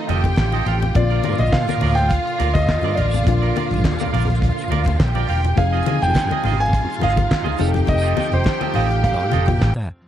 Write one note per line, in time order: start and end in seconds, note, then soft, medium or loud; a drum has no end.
0.00 0.91 D#3 medium
0.00 0.62 F3 medium
0.00 0.93 A3 medium
0.00 0.63 C4 medium
0.00 0.92 C4 medium
0.00 0.63 D#4 medium
0.00 5.54 F4 medium
0.00 0.63 A4 medium
0.08 0.32 F1 loud
0.08 0.24 F4 medium
0.08 0.94 G4 medium
0.08 0.24 A4 medium
0.08 0.23 D#5 loud
0.08 0.94 G5 medium
0.08 closed hi-hat medium
0.08 muted conga soft
0.08 high conga medium
0.24 kick medium
0.24 closed hi-hat soft
0.24 high conga medium
0.36 0.61 A1 loud
0.36 muted clean electric guitar stroke soft
0.36 kick loud
0.36 snare loud
0.36 clap medium
0.36 muted conga soft
0.52 0.65 F4 medium
0.52 0.66 A4 medium
0.52 0.67 D#5 loud
0.52 closed hi-hat soft
0.52 high conga medium
0.66 0.89 A1 medium
0.66 0.79 F4 medium
0.66 0.79 A4 medium
0.66 0.79 F5 medium
0.66 snare soft
0.66 closed hi-hat medium
0.66 muted conga soft
0.82 muted clean electric guitar stroke soft
0.82 closed hi-hat soft
0.82 low conga medium
0.93 1.18 A#1 loud
0.93 3.22 A#2 medium
0.93 5.52 D3 medium
0.93 9.74 F3 medium
0.93 5.52 A#3 medium
0.93 3.22 A#3 medium
0.93 1.03 C4 soft
0.93 4.96 F4 medium
0.93 3.23 F4 medium
0.93 1.41 D5 medium
0.93 4.96 F5 medium
0.93 muted clean electric guitar stroke soft
0.93 kick loud
0.93 closed hi-hat medium
0.93 low conga medium
1.03 3.26 D3 medium
1.10 1.23 F4 medium
1.10 1.23 A#4 medium
1.10 1.24 D5 medium
1.10 closed hi-hat soft
1.23 1.36 F4 medium
1.23 1.36 A#4 medium
1.23 1.37 D5 medium
1.23 closed hi-hat medium
1.23 high conga medium
1.38 1.50 A#1 medium
1.38 1.53 D#5 loud
1.38 muted clean electric guitar stroke medium
1.38 closed hi-hat soft
1.52 1.98 F5 loud
1.52 muted clean electric guitar stroke soft
1.52 kick loud
1.52 snare loud
1.52 clap medium
1.68 1.80 F4 medium
1.68 1.80 A#4 medium
1.68 1.79 D5 medium
1.68 closed hi-hat soft
1.68 high conga medium
1.81 2.17 D2 medium
1.81 1.97 F4 medium
1.81 1.97 A#4 loud
1.81 1.96 D5 loud
1.81 open hi-hat medium
1.81 muted conga soft
1.81 low conga medium
1.95 2.10 G5 loud
1.95 muted clean electric guitar stroke soft
1.95 closed hi-hat soft
2.09 2.55 F5 loud
2.09 kick loud
2.09 closed hi-hat medium
2.09 muted conga soft
2.25 muted clean electric guitar stroke soft
2.25 closed hi-hat soft
2.38 2.63 D2 loud
2.38 2.54 F4 medium
2.38 2.54 A#4 medium
2.38 2.54 D5 medium
2.38 closed hi-hat medium
2.38 muted conga soft
2.38 high conga medium
2.54 2.98 D#5 loud
2.54 muted clean electric guitar stroke soft
2.54 kick medium
2.54 closed hi-hat soft
2.54 high conga medium
2.69 muted clean electric guitar stroke soft
2.69 kick loud
2.69 snare loud
2.69 clap medium
2.83 2.96 F4 medium
2.83 2.97 A#4 medium
2.83 2.98 D5 medium
2.83 high conga medium
2.95 3.21 A1 loud
2.95 3.09 F4 medium
2.95 3.10 A#4 medium
2.95 4.08 D5 medium
2.95 3.10 F5 medium
2.95 closed hi-hat medium
2.95 muted conga soft
3.13 muted clean electric guitar stroke soft
3.13 closed hi-hat medium
3.13 low conga medium
3.25 3.50 A#1 medium
3.25 5.53 A#2 medium
3.25 5.53 A#3 medium
3.25 5.54 D4 medium
3.25 5.54 F4 medium
3.25 muted clean electric guitar stroke soft
3.25 kick loud
3.25 closed hi-hat medium
3.25 muted conga soft
3.25 low conga medium
3.42 3.55 F4 medium
3.42 3.56 A#4 medium
3.42 3.55 D5 medium
3.42 closed hi-hat soft
3.56 3.68 F4 medium
3.56 3.68 A#4 medium
3.56 3.69 D5 medium
3.56 closed hi-hat medium
3.56 high conga medium
3.71 3.82 A#1 loud
3.71 muted clean electric guitar stroke soft
3.71 closed hi-hat soft
3.84 muted clean electric guitar stroke soft
3.84 kick loud
3.84 snare loud
3.84 clap medium
3.84 muted conga soft
4.00 4.11 F4 medium
4.00 4.11 A#4 medium
4.00 4.10 D5 medium
4.00 closed hi-hat soft
4.00 high conga medium
4.13 4.48 A#1 loud
4.13 4.28 F4 medium
4.13 4.28 A#4 medium
4.13 4.27 D5 medium
4.13 open hi-hat medium
4.13 muted conga soft
4.13 low conga medium
4.28 muted clean electric guitar stroke soft
4.28 closed hi-hat medium
4.42 kick loud
4.42 closed hi-hat medium
4.57 muted clean electric guitar stroke soft
4.70 4.94 D2 medium
4.70 4.86 F4 medium
4.70 4.86 A#4 medium
4.70 4.85 D5 medium
4.70 closed hi-hat medium
4.70 muted conga soft
4.70 high conga medium
4.86 muted clean electric guitar stroke soft
4.86 kick medium
4.86 closed hi-hat soft
4.86 high conga medium
4.99 5.23 A#1 loud
4.99 5.56 G4 medium
4.99 5.56 G5 medium
4.99 muted clean electric guitar stroke soft
4.99 kick loud
4.99 snare loud
4.99 clap medium
4.99 muted conga soft
5.15 5.26 F4 medium
5.15 5.28 A#4 medium
5.15 5.29 D5 medium
5.15 closed hi-hat soft
5.15 high conga medium
5.28 5.52 E1 medium
5.28 5.40 F4 medium
5.28 5.41 A#4 medium
5.28 5.41 F5 medium
5.28 snare soft
5.28 open hi-hat medium
5.44 muted clean electric guitar stroke soft
5.44 closed hi-hat soft
5.44 low conga medium
5.56 5.80 F1 loud
5.56 9.74 C3 medium
5.56 7.55 F3 medium
5.56 7.58 G#3 medium
5.56 7.55 C4 medium
5.56 9.74 D#4 medium
5.56 7.56 D#4 medium
5.56 6.43 G#4 medium
5.56 7.57 G#4 medium
5.56 6.03 F5 loud
5.56 6.43 G#5 medium
5.56 muted clean electric guitar stroke soft
5.56 kick loud
5.56 closed hi-hat medium
5.56 low conga medium
5.73 5.85 F4 medium
5.73 5.86 G#4 medium
5.73 5.86 D#5 medium
5.73 closed hi-hat soft
5.86 5.98 F4 medium
5.86 5.99 G#4 medium
5.86 5.99 D#5 medium
5.86 closed hi-hat medium
5.86 muted conga soft
5.86 high conga medium
6.02 6.13 F1 loud
6.02 6.61 G5 loud
6.02 muted clean electric guitar stroke soft
6.02 closed hi-hat soft
6.15 muted clean electric guitar stroke medium
6.15 kick loud
6.15 snare loud
6.15 clap loud
6.15 muted conga soft
6.31 6.43 F4 medium
6.31 6.42 G#4 medium
6.31 6.42 D#5 medium
6.31 closed hi-hat soft
6.31 high conga medium
6.44 6.79 G#1 loud
6.44 6.60 F4 loud
6.44 7.58 F4 medium
6.44 6.60 G#4 medium
6.44 6.59 D#5 loud
6.44 7.58 F5 medium
6.44 open hi-hat medium
6.44 low conga medium
6.60 6.99 G#5 loud
6.60 muted clean electric guitar stroke soft
6.60 closed hi-hat soft
6.73 kick loud
6.73 closed hi-hat medium
6.89 muted clean electric guitar stroke soft
6.89 closed hi-hat soft
7.01 7.25 G#1 medium
7.01 7.17 F4 medium
7.01 7.17 G#4 medium
7.01 7.17 D#5 medium
7.01 7.92 F5 loud
7.01 closed hi-hat medium
7.01 muted conga soft
7.01 high conga medium
7.17 kick loud
7.17 closed hi-hat soft
7.17 high conga medium
7.29 muted clean electric guitar stroke soft
7.29 kick loud
7.29 snare loud
7.29 clap medium
7.44 7.57 F4 medium
7.44 7.59 G#4 medium
7.44 7.59 D#5 medium
7.44 high conga medium
7.59 7.83 F1 loud
7.59 9.74 F3 medium
7.59 9.74 A3 medium
7.59 9.74 C4 medium
7.59 9.74 D#4 medium
7.59 7.71 F4 medium
7.59 9.74 G4 medium
7.59 7.67 G#4 medium
7.59 7.71 A4 medium
7.59 7.72 F5 medium
7.59 9.74 G5 medium
7.59 closed hi-hat medium
7.59 muted conga soft
7.68 9.74 A4 medium
7.74 muted clean electric guitar stroke soft
7.74 closed hi-hat soft
7.74 low conga medium
7.86 8.12 F1 medium
7.86 8.34 D#5 loud
7.86 muted clean electric guitar stroke soft
7.86 kick loud
7.86 closed hi-hat medium
7.86 low conga medium
8.02 8.15 F4 medium
8.02 8.16 A4 medium
8.02 8.17 D#5 medium
8.02 closed hi-hat soft
8.16 8.29 F4 medium
8.16 8.29 A4 medium
8.16 8.30 D#5 medium
8.16 closed hi-hat medium
8.16 muted conga soft
8.16 high conga medium
8.32 8.44 F1 loud
8.32 8.77 C5 loud
8.32 muted clean electric guitar stroke medium
8.32 closed hi-hat soft
8.44 muted clean electric guitar stroke soft
8.44 kick loud
8.44 snare loud
8.44 clap medium
8.44 muted conga soft
8.60 8.72 F4 medium
8.60 8.72 A4 medium
8.60 8.72 D#5 medium
8.60 closed hi-hat soft
8.60 high conga medium
8.74 9.11 A1 loud
8.74 8.90 F4 medium
8.74 8.90 A4 medium
8.74 8.89 D#5 loud
8.74 9.02 F5 medium
8.74 open hi-hat medium
8.74 low conga medium
8.90 muted clean electric guitar stroke medium
8.90 closed hi-hat medium
9.04 9.74 F5 medium
9.04 kick loud
9.04 closed hi-hat medium
9.18 muted clean electric guitar stroke soft
9.18 closed hi-hat soft
9.32 9.56 F1 medium
9.32 9.48 F4 medium
9.32 9.47 A4 loud
9.32 9.47 D#5 loud
9.32 closed hi-hat medium
9.32 muted conga soft
9.32 high conga medium
9.48 muted clean electric guitar stroke medium
9.48 kick loud
9.48 closed hi-hat soft
9.48 high conga medium
9.60 9.74 A1 loud
9.60 muted clean electric guitar stroke soft
9.60 kick loud
9.60 snare loud
9.60 clap medium